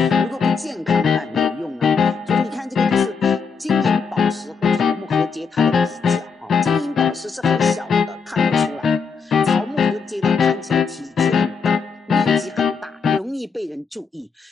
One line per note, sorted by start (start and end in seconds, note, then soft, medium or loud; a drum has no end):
0.11 0.20 F3 medium
0.11 0.20 G#3 medium
0.11 0.21 C4 medium
0.11 0.21 G#4 medium
0.41 0.51 F3 medium
0.41 0.51 G#3 medium
0.41 0.52 C4 medium
0.41 0.52 G#4 medium
0.88 0.98 F3 medium
0.88 0.98 G#3 medium
0.88 0.99 C4 medium
0.88 0.99 G#4 medium
1.04 1.14 D#3 medium
1.04 1.14 A#3 medium
1.04 1.15 D#4 medium
1.04 1.15 G4 medium
1.35 1.46 A#3 medium
1.35 1.46 D#4 medium
1.35 1.46 G4 medium
1.35 muted clean electric guitar stroke medium
1.81 1.92 D#3 medium
1.81 1.92 A#3 medium
1.81 1.92 D#4 medium
1.81 1.93 G4 medium
1.97 2.07 F3 medium
1.97 2.07 G#3 medium
1.97 2.08 C4 medium
1.97 2.08 G#4 medium
2.29 2.39 F3 medium
2.29 2.39 G#3 medium
2.29 2.40 C4 medium
2.29 2.40 G#4 medium
2.76 2.86 F3 medium
2.76 2.86 G#3 medium
2.76 2.86 C4 medium
2.76 2.87 G#4 medium
2.91 3.01 G3 medium
2.91 3.01 C4 medium
2.91 3.02 E4 medium
2.91 3.02 G4 medium
3.22 3.32 G3 medium
3.22 3.32 C4 medium
3.22 3.33 E4 medium
3.22 3.33 G4 medium
3.69 3.79 G3 medium
3.69 3.79 C4 medium
3.69 3.80 E4 medium
3.69 3.80 G4 medium
3.84 3.94 F3 medium
3.84 3.95 G#3 medium
3.84 3.95 C4 medium
3.84 3.95 G#4 medium
4.17 4.26 F3 medium
4.17 4.27 G#3 medium
4.17 4.27 C4 medium
4.17 4.27 G#4 medium
4.62 4.73 F3 medium
4.62 4.73 G#3 medium
4.62 4.74 C4 medium
4.62 4.74 G#4 medium
4.79 4.89 A#3 medium
4.79 4.89 D#4 medium
4.79 4.89 G4 medium
4.79 muted clean electric guitar stroke medium
5.10 5.20 D#3 medium
5.10 5.21 D#4 medium
5.10 5.21 G4 medium
5.57 5.67 D#3 medium
5.57 5.67 A#3 medium
5.57 5.67 D#4 medium
5.57 5.68 G4 medium
5.72 5.82 F3 medium
5.72 5.82 C4 medium
5.72 5.83 G#4 medium
5.72 muted clean electric guitar stroke medium
6.04 6.13 F3 medium
6.04 6.14 G#3 medium
6.04 6.14 C4 medium
6.04 6.15 G#4 medium
6.50 6.60 F3 medium
6.50 6.60 G#3 medium
6.50 6.61 C4 medium
6.50 6.61 G#4 medium
6.65 6.75 E3 medium
6.65 6.76 E4 medium
6.65 6.76 G4 medium
6.65 muted clean electric guitar stroke medium
6.96 7.06 E3 medium
6.96 7.07 C4 medium
6.96 7.07 E4 medium
6.96 7.07 G4 medium
7.43 7.53 E3 medium
7.43 7.54 C4 medium
7.43 7.54 E4 medium
7.43 7.54 G4 medium
7.59 7.69 F3 medium
7.59 7.69 G#3 medium
7.59 7.69 C4 medium
7.59 7.70 G#4 medium
7.90 8.00 F3 medium
7.90 8.00 G#3 medium
7.90 8.01 G#4 medium
7.90 muted clean electric guitar stroke medium
8.36 8.46 F3 medium
8.36 8.47 G#3 medium
8.36 8.47 C4 medium
8.36 8.47 G#4 medium
8.52 8.62 D#3 medium
8.52 8.62 A#3 medium
8.52 8.63 D#4 medium
8.52 8.63 G4 loud
8.83 8.93 D#3 medium
8.83 8.94 A#3 medium
8.83 8.94 D#4 medium
9.31 9.40 D#3 medium
9.31 9.41 A#3 medium
9.31 9.41 D#4 medium
9.31 9.41 G4 medium
9.46 9.56 F3 medium
9.46 9.56 G#3 medium
9.46 9.56 C4 medium
9.46 9.57 G#4 medium
9.77 9.87 F3 medium
9.77 9.87 G#3 medium
9.77 9.87 C4 medium
9.77 9.88 G#4 medium
10.23 10.33 F3 medium
10.23 10.33 G#3 medium
10.23 10.34 C4 medium
10.23 10.34 G#4 medium
10.38 10.48 E3 medium
10.38 10.49 C4 medium
10.38 10.49 E4 medium
10.38 10.49 G4 medium
10.70 10.80 E3 medium
10.70 10.80 C4 medium
10.70 10.81 E4 medium
10.70 10.81 G4 medium
11.17 11.27 E3 medium
11.17 11.27 C4 medium
11.17 11.28 E4 medium
11.17 11.28 G4 medium
11.32 11.42 F3 medium
11.32 11.42 G#3 medium
11.32 11.43 C4 medium
11.32 11.43 G#4 medium
11.64 11.73 F3 medium
11.64 11.74 G#3 medium
11.64 11.74 C4 medium
11.64 11.75 G#4 medium
12.10 12.20 F3 medium
12.10 12.20 G#3 medium
12.10 12.21 C4 medium
12.10 12.21 G#4 medium
12.26 12.35 D#3 medium
12.26 12.36 A#3 medium
12.26 12.36 D#4 medium
12.26 12.36 G4 medium
12.57 12.67 A#3 medium
12.57 12.67 D#4 medium
12.57 12.68 G4 medium
13.04 13.13 D#3 medium
13.04 13.14 A#3 medium
13.04 13.14 D#4 medium
13.04 13.15 G4 medium